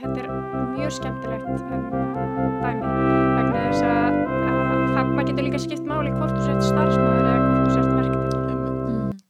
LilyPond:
<<
  \new Staff \with { instrumentName = "Cornet" } { \time 6/8 \key c \major \tempo 4. = 76 e''8 e''8 e''8 e''8 e''8 e''8 | f''8 f''8 f''8 f''8 f''8 f''8 | e''4. f''4. | e''2~ e''8 r8 |
e''2.~ | e''2. | }
  \new Staff \with { instrumentName = "Trumpet" } { \time 6/8 \key c \major g'4. c''4. | f'4 g'8 a'4. | g'4. b'4. | c''2~ c''8 r8 |
c''2.~ | c''2. | }
  \new Staff \with { instrumentName = "French horn" } { \time 6/8 \key c \major r4. c'4.~ | c'2. | e'4. d'4. | e'4. e'8 f'8 e'8 |
c'2.~ | c'2. | }
  \new Staff \with { instrumentName = "Euphonium" } { \time 6/8 \key c \major c'8 c'8 c'8 c'8 c'8 c'8 | c'8 c'8 c'8 c'8 c'8 c'8 | c'4. d'4. | c'2~ c'8 r8 |
g2.~ | g2. | }
  \new Staff \with { instrumentName = "Tuba" } { \clef bass \time 6/8 \key c \major c,8 c,8 c,8 c,8 c,8 c,8 | c,8 c,8 c,8 c,8 c,8 c,8 | c,4. g,,4. | c,2~ c,8 r8 |
c,2.~ | c,2. | }
>>